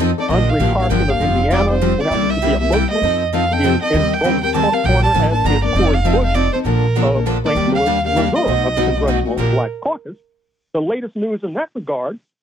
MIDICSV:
0, 0, Header, 1, 5, 480
1, 0, Start_track
1, 0, Key_signature, -2, "major"
1, 0, Tempo, 302572
1, 462, Time_signature, 3, 2, 24, 8
1, 17584, End_track
2, 0, Start_track
2, 0, Title_t, "Violin"
2, 0, Program_c, 0, 40
2, 317, Note_on_c, 0, 74, 86
2, 475, Note_off_c, 0, 74, 0
2, 492, Note_on_c, 0, 75, 85
2, 786, Note_on_c, 0, 77, 83
2, 810, Note_off_c, 0, 75, 0
2, 1248, Note_off_c, 0, 77, 0
2, 1260, Note_on_c, 0, 77, 76
2, 1427, Note_off_c, 0, 77, 0
2, 1465, Note_on_c, 0, 79, 77
2, 1744, Note_on_c, 0, 77, 84
2, 1768, Note_off_c, 0, 79, 0
2, 2209, Note_off_c, 0, 77, 0
2, 2427, Note_on_c, 0, 74, 81
2, 2674, Note_off_c, 0, 74, 0
2, 2712, Note_on_c, 0, 72, 89
2, 3176, Note_on_c, 0, 74, 90
2, 3200, Note_off_c, 0, 72, 0
2, 3648, Note_on_c, 0, 76, 91
2, 3672, Note_off_c, 0, 74, 0
2, 4123, Note_off_c, 0, 76, 0
2, 4134, Note_on_c, 0, 76, 80
2, 4339, Note_on_c, 0, 79, 85
2, 4363, Note_off_c, 0, 76, 0
2, 4602, Note_off_c, 0, 79, 0
2, 4611, Note_on_c, 0, 75, 91
2, 5052, Note_off_c, 0, 75, 0
2, 5294, Note_on_c, 0, 77, 86
2, 5597, Note_on_c, 0, 79, 96
2, 5620, Note_off_c, 0, 77, 0
2, 6058, Note_off_c, 0, 79, 0
2, 6067, Note_on_c, 0, 75, 91
2, 6558, Note_on_c, 0, 79, 86
2, 6582, Note_off_c, 0, 75, 0
2, 7019, Note_off_c, 0, 79, 0
2, 7033, Note_on_c, 0, 79, 91
2, 7199, Note_off_c, 0, 79, 0
2, 7227, Note_on_c, 0, 81, 96
2, 7507, Note_on_c, 0, 77, 92
2, 7531, Note_off_c, 0, 81, 0
2, 7701, Note_on_c, 0, 79, 103
2, 7724, Note_off_c, 0, 77, 0
2, 7972, Note_off_c, 0, 79, 0
2, 7982, Note_on_c, 0, 81, 107
2, 8417, Note_off_c, 0, 81, 0
2, 8446, Note_on_c, 0, 81, 90
2, 8663, Note_on_c, 0, 82, 94
2, 8687, Note_off_c, 0, 81, 0
2, 8933, Note_off_c, 0, 82, 0
2, 8944, Note_on_c, 0, 74, 102
2, 9417, Note_on_c, 0, 77, 95
2, 9441, Note_off_c, 0, 74, 0
2, 9887, Note_off_c, 0, 77, 0
2, 9895, Note_on_c, 0, 77, 95
2, 10068, Note_on_c, 0, 74, 92
2, 10092, Note_off_c, 0, 77, 0
2, 10350, Note_off_c, 0, 74, 0
2, 10359, Note_on_c, 0, 72, 85
2, 10446, Note_off_c, 0, 72, 0
2, 10549, Note_on_c, 0, 70, 78
2, 11445, Note_off_c, 0, 70, 0
2, 11832, Note_on_c, 0, 74, 86
2, 12260, Note_off_c, 0, 74, 0
2, 12292, Note_on_c, 0, 77, 92
2, 12729, Note_off_c, 0, 77, 0
2, 12781, Note_on_c, 0, 77, 94
2, 13214, Note_off_c, 0, 77, 0
2, 13252, Note_on_c, 0, 75, 84
2, 14617, Note_off_c, 0, 75, 0
2, 14882, Note_on_c, 0, 70, 74
2, 15139, Note_off_c, 0, 70, 0
2, 17584, End_track
3, 0, Start_track
3, 0, Title_t, "Steel-string acoustic guitar"
3, 0, Program_c, 1, 25
3, 1925, Note_on_c, 1, 67, 71
3, 2226, Note_off_c, 1, 67, 0
3, 2405, Note_on_c, 1, 67, 90
3, 2566, Note_off_c, 1, 67, 0
3, 2889, Note_on_c, 1, 67, 94
3, 3050, Note_off_c, 1, 67, 0
3, 13458, Note_on_c, 1, 71, 63
3, 13752, Note_off_c, 1, 71, 0
3, 13927, Note_on_c, 1, 71, 89
3, 14087, Note_off_c, 1, 71, 0
3, 14413, Note_on_c, 1, 71, 88
3, 14569, Note_off_c, 1, 71, 0
3, 17584, End_track
4, 0, Start_track
4, 0, Title_t, "Steel-string acoustic guitar"
4, 0, Program_c, 2, 25
4, 0, Note_on_c, 2, 53, 81
4, 9, Note_on_c, 2, 60, 93
4, 11, Note_on_c, 2, 63, 99
4, 13, Note_on_c, 2, 69, 102
4, 159, Note_off_c, 2, 53, 0
4, 165, Note_off_c, 2, 60, 0
4, 166, Note_off_c, 2, 63, 0
4, 168, Note_off_c, 2, 69, 0
4, 286, Note_on_c, 2, 69, 62
4, 296, Note_on_c, 2, 63, 57
4, 305, Note_on_c, 2, 60, 47
4, 464, Note_off_c, 2, 69, 0
4, 469, Note_off_c, 2, 63, 0
4, 469, Note_on_c, 2, 50, 62
4, 470, Note_off_c, 2, 60, 0
4, 472, Note_on_c, 2, 53, 64
4, 477, Note_on_c, 2, 58, 66
4, 480, Note_on_c, 2, 62, 65
4, 490, Note_on_c, 2, 67, 64
4, 776, Note_off_c, 2, 50, 0
4, 777, Note_off_c, 2, 53, 0
4, 780, Note_off_c, 2, 58, 0
4, 781, Note_off_c, 2, 62, 0
4, 787, Note_off_c, 2, 67, 0
4, 955, Note_on_c, 2, 50, 69
4, 958, Note_on_c, 2, 53, 77
4, 966, Note_on_c, 2, 62, 81
4, 969, Note_on_c, 2, 58, 76
4, 971, Note_on_c, 2, 67, 77
4, 1120, Note_off_c, 2, 50, 0
4, 1121, Note_off_c, 2, 53, 0
4, 1125, Note_off_c, 2, 62, 0
4, 1127, Note_off_c, 2, 58, 0
4, 1127, Note_off_c, 2, 67, 0
4, 1245, Note_on_c, 2, 67, 52
4, 1259, Note_on_c, 2, 62, 48
4, 1275, Note_on_c, 2, 58, 44
4, 1424, Note_off_c, 2, 67, 0
4, 1426, Note_off_c, 2, 58, 0
4, 1432, Note_off_c, 2, 62, 0
4, 1439, Note_on_c, 2, 50, 75
4, 1445, Note_on_c, 2, 58, 78
4, 1450, Note_on_c, 2, 53, 82
4, 1453, Note_on_c, 2, 67, 96
4, 1455, Note_on_c, 2, 62, 85
4, 1602, Note_off_c, 2, 50, 0
4, 1605, Note_off_c, 2, 58, 0
4, 1607, Note_off_c, 2, 53, 0
4, 1609, Note_off_c, 2, 67, 0
4, 1610, Note_off_c, 2, 62, 0
4, 1727, Note_on_c, 2, 67, 57
4, 1740, Note_on_c, 2, 62, 49
4, 1754, Note_on_c, 2, 58, 47
4, 1906, Note_off_c, 2, 67, 0
4, 1913, Note_off_c, 2, 62, 0
4, 1920, Note_off_c, 2, 58, 0
4, 1922, Note_on_c, 2, 53, 64
4, 1931, Note_on_c, 2, 55, 65
4, 1940, Note_on_c, 2, 60, 68
4, 1942, Note_on_c, 2, 65, 62
4, 1945, Note_on_c, 2, 72, 65
4, 2225, Note_off_c, 2, 53, 0
4, 2229, Note_off_c, 2, 55, 0
4, 2234, Note_off_c, 2, 60, 0
4, 2235, Note_off_c, 2, 65, 0
4, 2236, Note_off_c, 2, 72, 0
4, 2398, Note_on_c, 2, 53, 72
4, 2411, Note_on_c, 2, 55, 69
4, 2414, Note_on_c, 2, 65, 76
4, 2415, Note_on_c, 2, 60, 76
4, 2421, Note_on_c, 2, 72, 73
4, 2563, Note_off_c, 2, 53, 0
4, 2570, Note_off_c, 2, 55, 0
4, 2571, Note_off_c, 2, 65, 0
4, 2572, Note_off_c, 2, 60, 0
4, 2575, Note_off_c, 2, 72, 0
4, 2686, Note_on_c, 2, 72, 54
4, 2700, Note_on_c, 2, 65, 45
4, 2713, Note_on_c, 2, 60, 46
4, 2867, Note_off_c, 2, 72, 0
4, 2874, Note_off_c, 2, 65, 0
4, 2875, Note_off_c, 2, 60, 0
4, 2883, Note_on_c, 2, 53, 78
4, 2886, Note_on_c, 2, 55, 74
4, 2894, Note_on_c, 2, 60, 84
4, 2895, Note_on_c, 2, 72, 82
4, 2896, Note_on_c, 2, 65, 83
4, 3047, Note_off_c, 2, 53, 0
4, 3048, Note_off_c, 2, 55, 0
4, 3052, Note_off_c, 2, 60, 0
4, 3052, Note_off_c, 2, 72, 0
4, 3053, Note_off_c, 2, 65, 0
4, 3175, Note_on_c, 2, 72, 57
4, 3189, Note_on_c, 2, 65, 55
4, 3201, Note_on_c, 2, 60, 46
4, 3352, Note_off_c, 2, 72, 0
4, 3359, Note_off_c, 2, 65, 0
4, 3365, Note_off_c, 2, 60, 0
4, 3378, Note_on_c, 2, 48, 66
4, 3385, Note_on_c, 2, 55, 65
4, 3389, Note_on_c, 2, 64, 72
4, 3392, Note_on_c, 2, 58, 64
4, 3398, Note_on_c, 2, 67, 70
4, 3675, Note_off_c, 2, 48, 0
4, 3678, Note_off_c, 2, 55, 0
4, 3680, Note_off_c, 2, 64, 0
4, 3682, Note_off_c, 2, 58, 0
4, 3685, Note_off_c, 2, 67, 0
4, 3858, Note_on_c, 2, 48, 71
4, 3865, Note_on_c, 2, 55, 69
4, 3867, Note_on_c, 2, 58, 78
4, 3870, Note_on_c, 2, 64, 80
4, 3874, Note_on_c, 2, 67, 85
4, 4015, Note_off_c, 2, 48, 0
4, 4019, Note_off_c, 2, 55, 0
4, 4020, Note_off_c, 2, 58, 0
4, 4021, Note_off_c, 2, 64, 0
4, 4023, Note_off_c, 2, 67, 0
4, 4138, Note_on_c, 2, 67, 52
4, 4150, Note_on_c, 2, 64, 51
4, 4166, Note_on_c, 2, 58, 47
4, 4310, Note_off_c, 2, 58, 0
4, 4313, Note_off_c, 2, 64, 0
4, 4315, Note_off_c, 2, 67, 0
4, 4322, Note_on_c, 2, 48, 78
4, 4322, Note_on_c, 2, 55, 75
4, 4329, Note_on_c, 2, 58, 83
4, 4332, Note_on_c, 2, 64, 81
4, 4337, Note_on_c, 2, 67, 92
4, 4487, Note_off_c, 2, 48, 0
4, 4488, Note_off_c, 2, 55, 0
4, 4491, Note_off_c, 2, 58, 0
4, 4493, Note_off_c, 2, 64, 0
4, 4495, Note_off_c, 2, 67, 0
4, 4610, Note_on_c, 2, 67, 52
4, 4624, Note_on_c, 2, 64, 48
4, 4634, Note_on_c, 2, 58, 42
4, 4791, Note_off_c, 2, 67, 0
4, 4798, Note_off_c, 2, 64, 0
4, 4803, Note_off_c, 2, 58, 0
4, 4809, Note_on_c, 2, 53, 65
4, 4812, Note_on_c, 2, 60, 70
4, 4824, Note_on_c, 2, 63, 66
4, 4825, Note_on_c, 2, 69, 71
4, 5112, Note_off_c, 2, 53, 0
4, 5113, Note_off_c, 2, 60, 0
4, 5119, Note_off_c, 2, 63, 0
4, 5119, Note_off_c, 2, 69, 0
4, 5277, Note_on_c, 2, 53, 73
4, 5286, Note_on_c, 2, 60, 83
4, 5291, Note_on_c, 2, 63, 83
4, 5298, Note_on_c, 2, 69, 83
4, 5446, Note_off_c, 2, 53, 0
4, 5450, Note_off_c, 2, 60, 0
4, 5453, Note_off_c, 2, 63, 0
4, 5456, Note_off_c, 2, 69, 0
4, 5573, Note_on_c, 2, 69, 56
4, 5593, Note_on_c, 2, 63, 48
4, 5599, Note_on_c, 2, 60, 39
4, 5753, Note_off_c, 2, 69, 0
4, 5763, Note_off_c, 2, 63, 0
4, 5766, Note_off_c, 2, 60, 0
4, 5779, Note_on_c, 2, 53, 78
4, 5788, Note_on_c, 2, 60, 81
4, 5793, Note_on_c, 2, 63, 85
4, 5794, Note_on_c, 2, 69, 87
4, 5937, Note_off_c, 2, 53, 0
4, 5941, Note_off_c, 2, 60, 0
4, 5944, Note_off_c, 2, 63, 0
4, 5944, Note_off_c, 2, 69, 0
4, 6063, Note_on_c, 2, 69, 50
4, 6073, Note_on_c, 2, 63, 50
4, 6088, Note_on_c, 2, 60, 43
4, 6239, Note_off_c, 2, 69, 0
4, 6240, Note_off_c, 2, 60, 0
4, 6243, Note_off_c, 2, 63, 0
4, 6255, Note_on_c, 2, 51, 63
4, 6259, Note_on_c, 2, 60, 61
4, 6260, Note_on_c, 2, 55, 68
4, 6265, Note_on_c, 2, 67, 71
4, 6278, Note_on_c, 2, 70, 70
4, 6555, Note_off_c, 2, 51, 0
4, 6557, Note_off_c, 2, 55, 0
4, 6557, Note_off_c, 2, 60, 0
4, 6560, Note_off_c, 2, 67, 0
4, 6566, Note_off_c, 2, 70, 0
4, 6733, Note_on_c, 2, 51, 73
4, 6742, Note_on_c, 2, 55, 71
4, 6743, Note_on_c, 2, 60, 83
4, 6747, Note_on_c, 2, 67, 84
4, 6749, Note_on_c, 2, 70, 80
4, 6894, Note_off_c, 2, 51, 0
4, 6899, Note_off_c, 2, 55, 0
4, 6899, Note_off_c, 2, 60, 0
4, 6901, Note_off_c, 2, 67, 0
4, 6902, Note_off_c, 2, 70, 0
4, 7030, Note_on_c, 2, 70, 53
4, 7034, Note_on_c, 2, 67, 49
4, 7051, Note_on_c, 2, 60, 47
4, 7199, Note_off_c, 2, 60, 0
4, 7202, Note_off_c, 2, 70, 0
4, 7204, Note_off_c, 2, 67, 0
4, 7211, Note_on_c, 2, 51, 78
4, 7214, Note_on_c, 2, 55, 74
4, 7218, Note_on_c, 2, 60, 79
4, 7226, Note_on_c, 2, 67, 88
4, 7228, Note_on_c, 2, 70, 84
4, 7373, Note_off_c, 2, 51, 0
4, 7374, Note_off_c, 2, 55, 0
4, 7377, Note_off_c, 2, 60, 0
4, 7380, Note_off_c, 2, 67, 0
4, 7382, Note_off_c, 2, 70, 0
4, 7489, Note_on_c, 2, 70, 55
4, 7500, Note_on_c, 2, 67, 51
4, 7512, Note_on_c, 2, 60, 41
4, 7671, Note_off_c, 2, 70, 0
4, 7672, Note_on_c, 2, 53, 64
4, 7676, Note_off_c, 2, 60, 0
4, 7677, Note_off_c, 2, 67, 0
4, 7677, Note_on_c, 2, 50, 70
4, 7683, Note_on_c, 2, 58, 68
4, 7684, Note_on_c, 2, 62, 69
4, 7686, Note_on_c, 2, 69, 73
4, 7983, Note_off_c, 2, 53, 0
4, 7985, Note_off_c, 2, 50, 0
4, 7988, Note_off_c, 2, 58, 0
4, 7989, Note_off_c, 2, 62, 0
4, 7990, Note_off_c, 2, 69, 0
4, 8156, Note_on_c, 2, 50, 79
4, 8164, Note_on_c, 2, 53, 75
4, 8164, Note_on_c, 2, 58, 82
4, 8168, Note_on_c, 2, 62, 83
4, 8177, Note_on_c, 2, 69, 87
4, 8325, Note_off_c, 2, 50, 0
4, 8329, Note_off_c, 2, 53, 0
4, 8329, Note_off_c, 2, 58, 0
4, 8331, Note_off_c, 2, 62, 0
4, 8336, Note_off_c, 2, 69, 0
4, 8423, Note_on_c, 2, 69, 58
4, 8437, Note_on_c, 2, 62, 51
4, 8453, Note_on_c, 2, 58, 44
4, 8618, Note_off_c, 2, 69, 0
4, 8625, Note_off_c, 2, 58, 0
4, 8625, Note_off_c, 2, 62, 0
4, 8633, Note_on_c, 2, 50, 83
4, 8641, Note_on_c, 2, 53, 82
4, 8644, Note_on_c, 2, 58, 81
4, 8651, Note_on_c, 2, 62, 90
4, 8652, Note_on_c, 2, 69, 91
4, 8803, Note_off_c, 2, 50, 0
4, 8807, Note_off_c, 2, 53, 0
4, 8809, Note_off_c, 2, 58, 0
4, 8813, Note_off_c, 2, 62, 0
4, 8813, Note_off_c, 2, 69, 0
4, 8915, Note_on_c, 2, 69, 60
4, 8936, Note_on_c, 2, 62, 56
4, 8945, Note_on_c, 2, 58, 45
4, 9104, Note_off_c, 2, 69, 0
4, 9107, Note_off_c, 2, 58, 0
4, 9114, Note_off_c, 2, 62, 0
4, 9114, Note_on_c, 2, 60, 64
4, 9115, Note_on_c, 2, 53, 64
4, 9124, Note_on_c, 2, 63, 67
4, 9127, Note_on_c, 2, 69, 67
4, 9423, Note_off_c, 2, 60, 0
4, 9424, Note_off_c, 2, 53, 0
4, 9428, Note_off_c, 2, 63, 0
4, 9430, Note_off_c, 2, 69, 0
4, 9586, Note_on_c, 2, 53, 74
4, 9597, Note_on_c, 2, 60, 80
4, 9602, Note_on_c, 2, 63, 80
4, 9606, Note_on_c, 2, 69, 82
4, 9759, Note_off_c, 2, 53, 0
4, 9765, Note_off_c, 2, 60, 0
4, 9767, Note_off_c, 2, 63, 0
4, 9769, Note_off_c, 2, 69, 0
4, 9873, Note_on_c, 2, 69, 56
4, 9889, Note_on_c, 2, 63, 47
4, 9897, Note_on_c, 2, 60, 44
4, 10055, Note_off_c, 2, 60, 0
4, 10059, Note_off_c, 2, 69, 0
4, 10061, Note_off_c, 2, 63, 0
4, 10062, Note_on_c, 2, 53, 81
4, 10074, Note_on_c, 2, 60, 90
4, 10078, Note_on_c, 2, 69, 88
4, 10080, Note_on_c, 2, 63, 83
4, 10237, Note_off_c, 2, 53, 0
4, 10243, Note_off_c, 2, 60, 0
4, 10244, Note_off_c, 2, 69, 0
4, 10246, Note_off_c, 2, 63, 0
4, 10362, Note_on_c, 2, 69, 56
4, 10381, Note_on_c, 2, 63, 52
4, 10393, Note_on_c, 2, 60, 46
4, 10546, Note_off_c, 2, 69, 0
4, 10555, Note_off_c, 2, 63, 0
4, 10556, Note_on_c, 2, 50, 64
4, 10558, Note_off_c, 2, 60, 0
4, 10561, Note_on_c, 2, 53, 66
4, 10564, Note_on_c, 2, 58, 66
4, 10568, Note_on_c, 2, 69, 74
4, 10570, Note_on_c, 2, 62, 66
4, 10863, Note_off_c, 2, 50, 0
4, 10865, Note_off_c, 2, 53, 0
4, 10867, Note_off_c, 2, 58, 0
4, 10869, Note_off_c, 2, 69, 0
4, 10870, Note_off_c, 2, 62, 0
4, 11046, Note_on_c, 2, 50, 70
4, 11050, Note_on_c, 2, 58, 77
4, 11051, Note_on_c, 2, 53, 70
4, 11054, Note_on_c, 2, 62, 80
4, 11062, Note_on_c, 2, 69, 77
4, 11208, Note_off_c, 2, 50, 0
4, 11210, Note_off_c, 2, 53, 0
4, 11210, Note_off_c, 2, 58, 0
4, 11212, Note_off_c, 2, 62, 0
4, 11216, Note_off_c, 2, 69, 0
4, 11329, Note_on_c, 2, 69, 50
4, 11344, Note_on_c, 2, 62, 43
4, 11361, Note_on_c, 2, 58, 45
4, 11501, Note_off_c, 2, 58, 0
4, 11505, Note_off_c, 2, 62, 0
4, 11509, Note_off_c, 2, 69, 0
4, 11510, Note_on_c, 2, 50, 83
4, 11520, Note_on_c, 2, 58, 87
4, 11521, Note_on_c, 2, 53, 76
4, 11524, Note_on_c, 2, 62, 86
4, 11530, Note_on_c, 2, 69, 89
4, 11679, Note_off_c, 2, 50, 0
4, 11685, Note_off_c, 2, 53, 0
4, 11685, Note_off_c, 2, 58, 0
4, 11687, Note_off_c, 2, 62, 0
4, 11689, Note_off_c, 2, 69, 0
4, 11801, Note_on_c, 2, 69, 56
4, 11814, Note_on_c, 2, 62, 49
4, 11830, Note_on_c, 2, 58, 49
4, 11984, Note_off_c, 2, 69, 0
4, 11991, Note_off_c, 2, 62, 0
4, 11992, Note_off_c, 2, 58, 0
4, 12007, Note_on_c, 2, 51, 63
4, 12010, Note_on_c, 2, 55, 67
4, 12011, Note_on_c, 2, 58, 65
4, 12017, Note_on_c, 2, 62, 65
4, 12017, Note_on_c, 2, 67, 64
4, 12307, Note_off_c, 2, 51, 0
4, 12309, Note_off_c, 2, 55, 0
4, 12310, Note_off_c, 2, 58, 0
4, 12312, Note_off_c, 2, 62, 0
4, 12312, Note_off_c, 2, 67, 0
4, 12474, Note_on_c, 2, 51, 72
4, 12480, Note_on_c, 2, 55, 65
4, 12489, Note_on_c, 2, 58, 77
4, 12493, Note_on_c, 2, 67, 81
4, 12494, Note_on_c, 2, 62, 81
4, 12641, Note_off_c, 2, 51, 0
4, 12644, Note_off_c, 2, 55, 0
4, 12648, Note_off_c, 2, 58, 0
4, 12650, Note_off_c, 2, 67, 0
4, 12651, Note_off_c, 2, 62, 0
4, 12770, Note_on_c, 2, 67, 51
4, 12780, Note_on_c, 2, 62, 46
4, 12795, Note_on_c, 2, 58, 43
4, 12944, Note_off_c, 2, 62, 0
4, 12948, Note_off_c, 2, 58, 0
4, 12948, Note_off_c, 2, 67, 0
4, 12955, Note_on_c, 2, 51, 80
4, 12961, Note_on_c, 2, 55, 74
4, 12963, Note_on_c, 2, 62, 80
4, 12967, Note_on_c, 2, 58, 71
4, 12969, Note_on_c, 2, 67, 80
4, 13121, Note_off_c, 2, 51, 0
4, 13124, Note_off_c, 2, 55, 0
4, 13125, Note_off_c, 2, 62, 0
4, 13127, Note_off_c, 2, 58, 0
4, 13128, Note_off_c, 2, 67, 0
4, 13240, Note_on_c, 2, 67, 55
4, 13261, Note_on_c, 2, 62, 50
4, 13271, Note_on_c, 2, 58, 43
4, 13423, Note_off_c, 2, 67, 0
4, 13433, Note_off_c, 2, 62, 0
4, 13438, Note_off_c, 2, 58, 0
4, 13438, Note_on_c, 2, 47, 66
4, 13443, Note_on_c, 2, 54, 64
4, 13449, Note_on_c, 2, 57, 59
4, 13450, Note_on_c, 2, 63, 71
4, 13460, Note_on_c, 2, 66, 68
4, 13742, Note_off_c, 2, 47, 0
4, 13744, Note_off_c, 2, 54, 0
4, 13747, Note_off_c, 2, 57, 0
4, 13748, Note_off_c, 2, 63, 0
4, 13753, Note_off_c, 2, 66, 0
4, 13910, Note_on_c, 2, 47, 76
4, 13921, Note_on_c, 2, 54, 70
4, 13925, Note_on_c, 2, 57, 79
4, 13926, Note_on_c, 2, 63, 78
4, 13929, Note_on_c, 2, 66, 77
4, 14078, Note_off_c, 2, 47, 0
4, 14084, Note_off_c, 2, 54, 0
4, 14085, Note_off_c, 2, 57, 0
4, 14086, Note_off_c, 2, 63, 0
4, 14087, Note_off_c, 2, 66, 0
4, 14201, Note_on_c, 2, 66, 46
4, 14216, Note_on_c, 2, 63, 43
4, 14227, Note_on_c, 2, 57, 38
4, 14380, Note_off_c, 2, 57, 0
4, 14383, Note_off_c, 2, 66, 0
4, 14384, Note_off_c, 2, 63, 0
4, 14398, Note_on_c, 2, 47, 78
4, 14399, Note_on_c, 2, 57, 80
4, 14401, Note_on_c, 2, 54, 78
4, 14403, Note_on_c, 2, 63, 81
4, 14411, Note_on_c, 2, 66, 81
4, 14562, Note_off_c, 2, 47, 0
4, 14562, Note_off_c, 2, 57, 0
4, 14563, Note_off_c, 2, 54, 0
4, 14565, Note_off_c, 2, 63, 0
4, 14568, Note_off_c, 2, 66, 0
4, 14679, Note_on_c, 2, 66, 47
4, 14702, Note_on_c, 2, 63, 49
4, 14706, Note_on_c, 2, 57, 41
4, 14862, Note_off_c, 2, 66, 0
4, 14873, Note_off_c, 2, 63, 0
4, 14874, Note_on_c, 2, 46, 75
4, 14875, Note_off_c, 2, 57, 0
4, 14883, Note_on_c, 2, 53, 77
4, 14884, Note_on_c, 2, 50, 73
4, 14886, Note_on_c, 2, 58, 72
4, 14895, Note_on_c, 2, 62, 81
4, 14898, Note_on_c, 2, 67, 75
4, 15097, Note_off_c, 2, 46, 0
4, 15102, Note_off_c, 2, 50, 0
4, 15102, Note_off_c, 2, 53, 0
4, 15104, Note_off_c, 2, 58, 0
4, 15108, Note_off_c, 2, 62, 0
4, 15109, Note_off_c, 2, 67, 0
4, 17584, End_track
5, 0, Start_track
5, 0, Title_t, "Upright bass"
5, 0, Program_c, 3, 32
5, 0, Note_on_c, 3, 41, 93
5, 176, Note_off_c, 3, 41, 0
5, 461, Note_on_c, 3, 34, 79
5, 846, Note_off_c, 3, 34, 0
5, 938, Note_on_c, 3, 33, 76
5, 1349, Note_off_c, 3, 33, 0
5, 1423, Note_on_c, 3, 31, 77
5, 1833, Note_off_c, 3, 31, 0
5, 1899, Note_on_c, 3, 29, 82
5, 3057, Note_off_c, 3, 29, 0
5, 3338, Note_on_c, 3, 36, 85
5, 4497, Note_off_c, 3, 36, 0
5, 4787, Note_on_c, 3, 41, 88
5, 5943, Note_off_c, 3, 41, 0
5, 6238, Note_on_c, 3, 39, 79
5, 7388, Note_off_c, 3, 39, 0
5, 7681, Note_on_c, 3, 34, 89
5, 8062, Note_off_c, 3, 34, 0
5, 8152, Note_on_c, 3, 33, 78
5, 8560, Note_off_c, 3, 33, 0
5, 8630, Note_on_c, 3, 31, 85
5, 9039, Note_off_c, 3, 31, 0
5, 9109, Note_on_c, 3, 29, 89
5, 10261, Note_off_c, 3, 29, 0
5, 10543, Note_on_c, 3, 34, 81
5, 11696, Note_off_c, 3, 34, 0
5, 11978, Note_on_c, 3, 39, 78
5, 13132, Note_off_c, 3, 39, 0
5, 13425, Note_on_c, 3, 35, 82
5, 14576, Note_off_c, 3, 35, 0
5, 14863, Note_on_c, 3, 34, 79
5, 15129, Note_off_c, 3, 34, 0
5, 17584, End_track
0, 0, End_of_file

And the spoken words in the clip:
Andre Carson of Indiana, who happens to be a Muslim, is in Bowman's corner, as is Cori Bush of St. Louis, Missouri, of the Congressional Black Caucus. The latest news in that regard